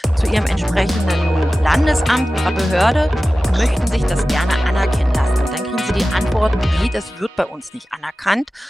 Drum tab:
HH |x-xxx-x-xxx---x-|x-xxx-x-xxx---x-|x-xxx-x-xxx---x-|x-xxx-x-xxx-----|
SD |-------ro----rr-|-------ro----r--|-------ro----rr-|-------ro----r--|
BD |o--o----------o-|o----------o--o-|o--o----------o-|o----------o--o-|

HH |----------------|
SD |----------------|
BD |----------------|